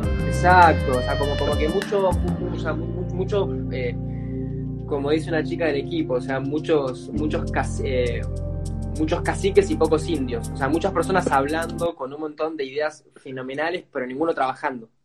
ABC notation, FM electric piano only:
X:1
M:4/4
L:1/8
Q:"Swing 16ths" 1/4=101
K:Bb
V:1 name="FM electric piano"
[A,DEGc]4- [A,DEGc] [A,DEGc]3 | [B,DFGc]8- | [B,DFGc]8 | [A,DEGc]8- |
[A,DEGc]8 |]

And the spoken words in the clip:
Exacto, o sea, como, como que mucho, mu, o sea, mucho, mucho eh, como dice una chica del equipo, o sea, muchos, muchos eh, muchos caciques y pocos indios. O sea, muchas personas hablando con un montón de ideas fenomenales, pero ninguno trabajando.